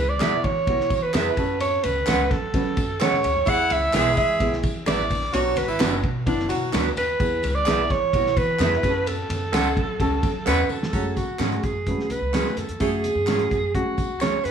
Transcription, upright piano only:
0.21 0.47 B3 medium
0.21 0.47 E4 medium
0.21 0.48 F#4 medium
0.68 0.94 B3 medium
0.68 0.94 E4 medium
0.68 0.94 F#4 medium
1.14 1.37 B3 medium
1.14 1.37 E4 medium
1.14 1.38 G#4 medium
1.38 1.93 C#4 medium
1.38 1.93 F#4 medium
1.38 1.94 A4 medium
2.08 2.34 C#4 medium
2.08 2.34 F#4 medium
2.08 2.34 B4 medium
2.54 2.80 C#4 medium
2.54 2.80 F#4 medium
2.54 2.80 B4 medium
3.00 3.26 C#4 medium
3.00 3.27 F#4 medium
3.00 3.27 G#4 medium
3.47 3.73 B3 medium
3.47 3.73 E4 medium
3.47 3.74 G#4 medium
3.93 4.20 B3 medium
3.93 4.20 E4 medium
3.93 4.20 G#4 medium
4.40 4.66 B3 medium
4.40 4.67 E4 medium
4.40 4.67 G#4 medium
4.86 5.13 B3 medium
4.86 5.13 E4 medium
4.86 5.13 B4 medium
5.33 5.60 B3 medium
5.33 5.60 D4 medium
5.33 5.60 F#4 medium
5.79 6.06 B3 medium
5.79 6.06 D4 medium
5.79 6.06 F#4 medium
6.26 6.53 B3 medium
6.26 6.53 D4 medium
6.26 6.53 E4 loud
6.73 6.99 B3 medium
6.73 6.99 D4 medium
6.73 7.00 F#4 loud
7.20 7.46 B3 medium
7.20 7.46 E4 medium
7.20 7.47 G#4 medium
7.66 7.93 B3 medium
7.66 7.93 E4 medium
7.66 7.93 G#4 medium
8.14 8.40 B3 medium
8.14 8.40 E4 medium
8.14 8.40 F#4 medium
8.59 8.83 B3 medium
8.59 8.83 E4 medium
8.59 8.82 F#4 medium
8.83 9.39 C#4 medium
8.83 9.39 F#4 medium
8.83 8.89 G#4 medium
8.89 9.42 A4 medium
9.53 9.79 C#4 medium
9.53 9.80 F#4 medium
9.53 9.80 A4 medium
10.00 10.26 C#4 medium
10.00 10.26 F#4 medium
10.00 10.27 A4 loud
10.47 10.73 C#4 medium
10.47 10.73 F#4 medium
10.47 10.73 B4 medium
10.93 11.20 F#3 medium
10.93 11.20 A3 medium
10.93 11.20 C#4 medium
10.93 11.20 G#4 medium
11.40 11.67 F#3 medium
11.40 11.67 A3 medium
11.40 11.67 C#4 medium
11.40 11.67 G#4 medium
11.87 12.14 F#3 medium
11.87 12.14 A3 medium
11.87 12.14 C#4 medium
11.87 12.14 B4 medium
12.33 12.60 F#3 medium
12.33 12.60 A3 medium
12.33 12.60 C#4 medium
12.33 12.61 G#4 medium
12.80 13.07 F#3 medium
12.80 13.07 A3 medium
12.80 13.07 C#4 medium
12.80 13.07 G#4 loud
13.27 13.54 F#3 medium
13.27 13.54 A3 medium
13.27 13.54 C#4 medium
13.27 13.54 F#4 medium
13.74 14.01 F#3 medium
13.74 14.01 A3 medium
13.74 14.01 C#4 medium
13.74 14.01 G#4 medium
14.21 14.48 F#3 medium
14.21 14.48 A3 medium
14.21 14.48 C#4 medium
14.21 14.48 G#4 medium

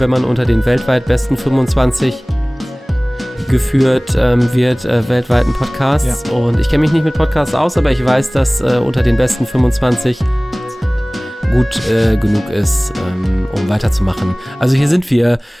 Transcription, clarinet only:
0.00 0.18 G#4 medium
0.17 0.46 D#4 medium
0.46 0.90 B4 loud
0.93 1.06 A#4 medium
1.07 1.51 A#4 medium
1.54 1.72 G#4 medium
1.70 2.05 F#4 medium
2.30 2.72 D#4 medium
2.81 2.90 C#5 medium
2.88 3.34 B4 loud
3.34 3.48 A#4 medium
3.49 3.97 G#4 medium
3.95 4.09 A#4 medium
4.10 4.67 B4 medium
5.31 5.93 F#4 loud
5.92 6.53 A#4 medium
6.53 7.11 B4 loud
7.14 7.58 B4 medium
7.75 8.32 G#4 loud
8.36 8.93 A#4 medium
8.98 9.31 C#5 loud
9.53 9.62 D#5 medium
9.60 10.07 C#5 medium
10.21 10.78 F#4 medium
10.83 11.40 B4 medium
11.44 12.00 C#5 loud
12.04 12.47 C#5 medium
12.64 13.20 F#4 medium
13.24 13.54 A#4 medium
13.57 13.66 G#4 medium
13.77 13.86 G#4 soft
13.84 14.78 F#4 medium

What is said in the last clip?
wenn man unter den weltweit besten 25 Prozent geführt ähm, wird, äh, weltweiten Podcasts. Und ich kenne mich nicht mit Podcasts aus, aber ich weiß, dass äh, unter den besten 25 Prozent gut äh, genug ist, ähm, um weiterzumachen. Also hier sind wir,